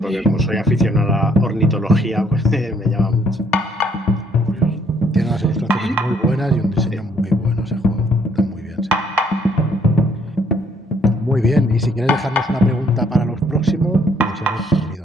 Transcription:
0.12 taiko high soft
0.25 taiko low-mid medium
0.25 taiko mid medium
0.25 taiko high medium
0.39 taiko low-mid medium
0.39 taiko mid medium
0.39 taiko high soft
0.53 taiko high medium
0.67 taiko low-mid medium
0.67 taiko mid medium
0.67 taiko high medium
0.81 taiko low-mid medium
0.81 taiko mid medium
0.81 taiko high medium
0.95 taiko low-mid medium
0.95 taiko mid medium
0.95 taiko high soft
1.09 taiko low-mid medium
1.09 taiko mid medium
1.09 taiko high medium
1.23 taiko low-mid medium
1.23 taiko mid medium
1.36 taiko low-mid loud
1.36 taiko mid medium
1.36 taiko high medium
1.50 taiko high soft
1.62 taiko low-mid medium
1.62 taiko mid loud
1.62 taiko high medium
1.77 taiko high soft
1.90 taiko low-mid medium
1.90 taiko mid loud
1.90 taiko high medium
2.04 taiko high soft
2.18 taiko high medium
2.31 taiko low-mid medium
2.31 taiko mid medium
2.31 taiko high soft
2.45 taiko low-mid medium
2.45 taiko high medium
2.73 taiko low-mid medium
2.85 taiko low-mid medium
2.85 taiko high soft
2.99 taiko low-mid medium
2.99 taiko high soft
3.13 taiko low-mid medium
3.26 taiko low-mid medium
3.26 taiko high soft
3.40 taiko high soft
3.53 taiko rim medium
3.53 taiko high soft
3.80 taiko rim medium
3.94 taiko high soft
4.08 taiko low-mid medium
4.08 taiko high medium
4.34 taiko low-mid medium
4.48 taiko high soft
4.62 taiko mid medium
4.62 taiko high medium
4.89 taiko mid medium
5.02 taiko mid medium
5.02 taiko high soft
5.16 taiko mid medium
5.16 taiko high medium
5.30 taiko mid medium
5.44 taiko mid medium
5.56 taiko high soft
5.70 taiko rim medium
5.70 taiko high medium
5.98 taiko rim medium
6.10 taiko high soft
6.24 taiko mid medium
6.24 taiko high medium
6.51 taiko mid loud
6.64 taiko high soft
6.78 taiko low-mid medium
6.78 taiko high medium
7.18 taiko high medium
7.32 taiko low-mid medium
7.32 taiko high medium
7.45 taiko low-mid medium
7.58 taiko low-mid medium
7.58 taiko high soft
7.71 taiko high medium
7.84 taiko low-mid medium
7.84 taiko high medium
7.98 taiko low-mid medium
8.11 taiko low-mid medium
8.25 taiko high soft
8.38 taiko high medium
8.78 taiko high soft
8.91 taiko rim medium
8.91 taiko high medium
9.18 taiko rim medium
9.31 taiko high medium
9.45 taiko high medium
9.58 taiko low-mid loud
9.58 taiko mid medium
9.72 taiko high soft
9.84 taiko low-mid medium
9.84 taiko mid medium
9.84 taiko high medium
9.98 taiko low-mid medium
9.98 taiko mid medium
9.98 taiko high medium
10.37 taiko high medium
10.51 taiko high medium
10.91 taiko high medium
11.04 taiko low-mid medium
11.04 taiko high medium
11.31 taiko low-mid medium
11.44 taiko low-mid medium
11.44 taiko high medium
11.57 taiko low-mid medium
11.57 taiko high medium
11.71 taiko low-mid medium
11.83 taiko low-mid medium
11.83 taiko high soft
12.09 taiko rim medium
12.09 taiko high medium
12.36 taiko rim medium
12.49 taiko high medium
12.62 taiko low-mid loud
12.62 taiko high medium
12.88 taiko low-mid loud
13.02 taiko high medium
13.15 taiko mid loud
13.15 taiko high medium
13.42 taiko mid medium
13.55 taiko mid medium
13.55 taiko high medium
13.68 taiko mid medium
13.68 taiko high medium
13.81 taiko mid medium
13.94 taiko mid loud
13.94 taiko high medium
14.07 taiko high medium
14.20 taiko rim medium
14.20 taiko high medium
14.46 taiko rim medium
14.59 taiko high medium
14.72 taiko mid medium
14.72 taiko high medium

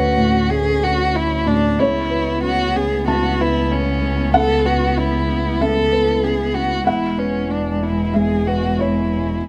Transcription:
0.00 0.47 D2 medium
0.00 1.81 D2 medium
0.00 0.17 A2 medium
0.00 1.75 A3 medium
0.00 0.37 C#4 medium
0.00 1.75 C#4 medium
0.00 0.52 F#4 medium
0.00 1.79 F#4 medium
0.00 0.81 A4 soft
0.00 1.44 B4 medium
0.00 1.80 C#5 medium
0.17 0.69 A2 medium
0.50 1.02 A3 soft
0.50 0.85 G#4 medium
0.81 1.17 F#4 medium
0.81 1.34 A4 medium
1.14 1.66 C#4 medium
1.14 1.49 E4 medium
1.46 1.79 A2 medium
1.46 1.81 D4 medium
1.79 3.05 C#2 medium
1.79 6.89 C#2 medium
1.79 6.84 A3 medium
1.79 6.85 B3 medium
1.79 6.84 B3 medium
1.79 2.43 E4 medium
1.79 6.85 E4 medium
1.79 3.05 C#5 loud
2.10 2.62 B4 medium
2.43 2.96 C#4 soft
2.43 2.78 F#4 medium
2.75 3.28 C#3 soft
2.75 3.07 G#4 medium
3.08 4.30 C#2 medium
3.08 3.42 F#4 medium
3.08 4.30 A5 medium
3.40 3.73 E4 medium
3.40 3.91 B4 medium
3.72 4.34 C#4 medium
3.72 4.22 C#4 medium
4.03 4.53 C#3 soft
4.33 5.56 C#2 medium
4.33 4.67 A4 medium
4.33 5.56 F#5 loud
4.65 4.99 F#4 medium
4.65 5.16 B4 medium
4.97 5.48 C#4 medium
4.97 5.63 E4 medium
5.28 5.79 C#3 medium
5.60 6.83 C#2 medium
5.60 6.25 A4 medium
5.60 6.83 E5 medium
5.92 6.43 B4 medium
6.23 6.74 C#4 soft
6.23 6.56 G#4 medium
6.54 6.87 C#3 soft
6.54 6.87 F#4 medium
6.86 9.48 E1 medium
6.86 8.10 E2 medium
6.86 9.48 G#3 medium
6.86 9.48 B3 medium
6.86 9.48 E4 medium
6.86 7.20 E4 medium
6.86 8.10 F#5 medium
6.86 9.48 G#5 medium
7.18 7.52 C#4 medium
7.18 7.69 B4 soft
7.49 8.01 B3 soft
7.49 7.84 D4 soft
7.81 8.34 B2 soft
7.81 8.17 E4 soft
8.13 8.67 G#3 soft
8.13 8.49 G#4 medium
8.13 8.76 E5 medium
8.47 8.82 F#4 medium
8.47 9.01 B4 soft
8.79 9.36 B3 soft
8.79 9.48 E4 soft
8.79 9.45 C#5 medium
9.15 9.48 B2 soft

